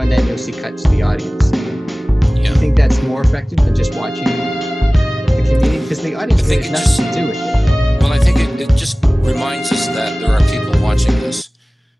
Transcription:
Already playing: A#1 F3 C4 D#4 G4 G#4 C5
0.16 F3 C4 D#4 G4 G#4, snare, closed hi-hat
0.49 F3 C4 D#4 G4 G#4, closed hi-hat
0.83 F1 F3 C4 D#4 F#4 A4, kick, closed hi-hat
1.16 F3 C4 D#4 F#4 A4, closed hi-hat
1.41 kick
1.53 snare, closed hi-hat
1.88 snare, closed hi-hat
2.08 G#1
2.20 A#1 A#2 A#3 C#4 G#4 C5, kick, closed hi-hat
2.55 A#1, kick, closed hi-hat
2.77 kick
2.90 snare, closed hi-hat
3.24 kick, closed hi-hat
3.57 F1 F3 C4 D#4 G4 G#4, kick, closed hi-hat
3.79 C5
3.92 F5, closed hi-hat
4.25 F3 C4 D#4 G4 G#4, snare, closed hi-hat
4.61 closed hi-hat
4.81 G#1
4.92 F3 C4 D#4 G4 G#4 D#5, kick, closed hi-hat
5.27 A#1 C5, kick, closed hi-hat
5.61 F3 C4 D#4 G4 G#4, snare, closed hi-hat
5.95 F3 C4 D#4 G4 G#4, closed hi-hat
6.28 F1 F3 C4 D#4 F#4 A4, kick, closed hi-hat
6.51 C5
6.62 F3 C4 D#4 F#4 A4 F5, closed hi-hat
6.86 kick
6.99 snare, closed hi-hat
7.34 open hi-hat
7.54 G#1
7.65 A#1 A#2 A#3 C#4 G#4 C#5 D#5, kick, closed hi-hat
8.01 A#1 C#5, kick, closed hi-hat
8.22 kick
8.36 snare, closed hi-hat
8.69 kick, closed hi-hat
9.03 F1 F3 C4 D#4 G4 G#4, kick, closed hi-hat
9.24 C5
9.37 F5, closed hi-hat
9.71 F3 C4 D#4 G4 G#4, snare, closed hi-hat
10.07 closed hi-hat
10.27 G#1
10.37 F3 C4 D#4 G4 G#4 D#5, kick
10.41 closed hi-hat
10.73 A#1 C5, kick, closed hi-hat
11.07 F3 C4 D#4 G4 G#4, snare, closed hi-hat

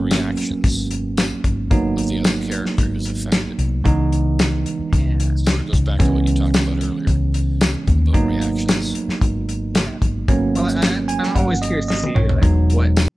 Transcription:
Already playing: G#1 F#3 A#3 B3 C#4
0.11 snare, closed hi-hat, tambourine
0.37 closed hi-hat
0.50 muted fingered electric bass stroke
0.64 G#1, kick, closed hi-hat
0.91 closed hi-hat
1.17 snare, closed hi-hat, tambourine
1.44 G#1, kick, closed hi-hat
1.71 G#1 F#3 A#3 B3 D#4, kick, closed hi-hat
1.98 closed hi-hat
2.24 snare, closed hi-hat, tambourine
2.51 closed hi-hat
2.65 snare
2.78 G#1, kick, closed hi-hat
3.05 closed hi-hat
3.32 snare, closed hi-hat, tambourine
3.58 C2, closed hi-hat
3.84 C#2 E3 G#3 B3 D#4, kick, closed hi-hat
4.12 closed hi-hat
4.39 snare, closed hi-hat, tambourine
4.66 closed hi-hat
4.79 muted fingered electric bass stroke
4.93 C#2, kick, closed hi-hat
5.20 closed hi-hat
5.46 snare, closed hi-hat, tambourine
5.73 C#2, kick, closed hi-hat
5.99 C#2 E3 G#3 B3 C#4, kick, closed hi-hat
6.27 closed hi-hat
6.54 snare, closed hi-hat, tambourine
6.81 closed hi-hat
7.07 C#2, kick, closed hi-hat
7.34 closed hi-hat
7.61 snare, closed hi-hat, tambourine
7.87 D#2, kick, closed hi-hat
8.13 G#1 F#3 A#3 B3 D#4, kick, closed hi-hat
8.42 closed hi-hat
8.69 snare, closed hi-hat, tambourine
8.95 closed hi-hat
9.08 muted fingered electric bass stroke, snare
9.21 G#1, kick, closed hi-hat
9.49 closed hi-hat
9.75 snare, closed hi-hat, tambourine
10.02 G#1, kick, closed hi-hat
10.28 G#1 F#3 A#3 B3 C#4, kick, closed hi-hat
10.55 closed hi-hat
10.82 snare, closed hi-hat, tambourine
11.08 G#5, closed hi-hat
11.23 snare
11.35 G#1 F#5, kick, closed hi-hat
11.62 D#5, closed hi-hat
11.88 D#5, snare
12.04 high tom
12.15 B1 C#5, mid tom
12.29 floor tom
12.41 E1 F#3 G#3 B3 D#4, kick, closed hi-hat
12.70 closed hi-hat
12.97 snare, closed hi-hat, tambourine

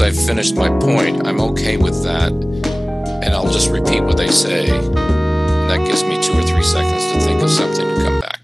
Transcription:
Already playing: D#2 C#3 F#3 B3 E4 G#4
0.02 snare
0.17 B3 G#4, closed hi-hat
0.43 G#3 E4
0.56 C#2 C#3 F#3 B3 E4, closed hi-hat
0.60 F#3 D#4 F#4
0.83 C#3 E3 C#4
0.97 snare, clap, closed hi-hat
1.38 F#1, closed hi-hat
1.68 snare
1.79 F1 C3 F3 A#3 D#4 G#4, kick, closed hi-hat
2.20 F1, kick, closed hi-hat
2.63 D#5, snare, clap, closed hi-hat
2.88 G5
3.04 F5, snare, closed hi-hat
3.28 D#5, kick
3.43 A#1 D3 G3 C4 F4 A#4, closed hi-hat
3.84 G#1 D3 G3 C4 F4 A#4, closed hi-hat
4.11 kick
4.27 snare, clap, closed hi-hat
4.67 A#1 D4, kick, closed hi-hat
4.93 D#4, kick, snare
5.08 D#2 D#3 G#3 C#4 F#4 A#4, kick, closed hi-hat
5.48 kick, closed hi-hat
5.78 F#4
5.93 snare, clap, closed hi-hat
6.18 snare
6.33 E2, kick, closed hi-hat
6.57 G#4, kick
6.74 F#4, closed hi-hat
7.13 D#2 D#3 G#3 C#4 F#4 G4, closed hi-hat
7.22 G#4
7.41 D#3 G#4
7.55 A#4, snare, clap, closed hi-hat
7.95 C#2, closed hi-hat

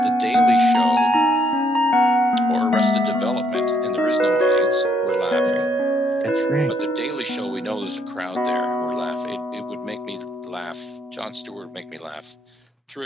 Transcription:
Already playing: B3 F#5
0.34 A#3 F#5
0.75 B3 A#5
0.97 G#5
1.14 D#4 A#5
1.53 C#4
1.75 A#5
1.93 B3 F#5
2.33 A#3
2.73 G#3 E5
3.15 B3
3.55 F#4 D#5
3.98 D#4 D#5
4.20 B4
4.40 F#4 C#5
4.85 A#4
5.09 B4
5.31 B3 C#5 D#5
5.79 C#4
6.27 E4 B4
6.79 D#4
7.29 B3
7.81 C#4
8.35 B3 F#4 D#5 F#5 B5

